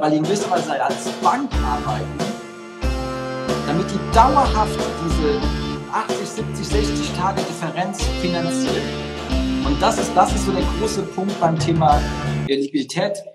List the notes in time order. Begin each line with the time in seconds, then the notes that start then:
0.23 snare
0.40 snare
0.56 snare
0.89 snare
1.06 snare
1.22 snare
1.52 D2 D3 F3 A3 D4 F4, kick, open hi-hat
1.85 D2 D3, snare
2.19 snare, open hi-hat
2.82 C3 C4 C5, kick, open hi-hat
3.47 D2 D3 D4, snare, open hi-hat
4.12 C2 C3 C4, kick, open hi-hat
4.45 D2 D3 D4, kick
4.78 snare, open hi-hat
5.10 C2 C3 C4, kick
5.42 D2 D3 D4, kick, open hi-hat
6.09 snare, open hi-hat
6.38 D2 D3
6.70 D2 D3 D4, kick, open hi-hat
7.02 D2 D3, snare
7.37 snare, open hi-hat
8.00 C3 C4 C5, kick, open hi-hat
8.65 D2 D3 D4, snare, open hi-hat
9.16 snare
9.30 C2 C3 C4, kick, open hi-hat
9.62 D2 D3 D4, kick
9.97 snare, open hi-hat
10.27 C2 C3 C4, kick
10.60 D2 D3 D4, kick, open hi-hat
11.28 snare
11.43 high tom
11.58 D2 D3, mid tom
11.76 floor tom
11.89 D2 D3 C4 D4, kick, open hi-hat, crash
12.22 D2 D3, snare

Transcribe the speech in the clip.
weil die in gewisser Weise als Bank arbeiten, damit die dauerhaft diese 80, 70, 60 Tage Differenz finanzieren können. Und das ist, das ist so der große Punkt beim Thema Liquidität.